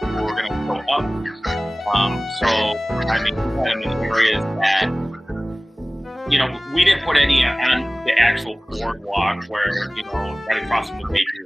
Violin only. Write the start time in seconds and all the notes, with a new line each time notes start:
Already playing: F#5
1.47 F#5
1.57 E5
1.81 F#5
2.42 E5
3.15 D5
3.38 C#5
6.05 B4
6.18 C5
6.28 G5
6.53 F5
7.01 E5
9.90 F5
10.02 G5
10.13 A5
10.50 G5
10.86 F#5
11.11 E5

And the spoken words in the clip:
people were going to show up. Um, so, I mean, we had them in areas that, you know, we didn't put any on the actual boardwalk where, you know, right across from the bakery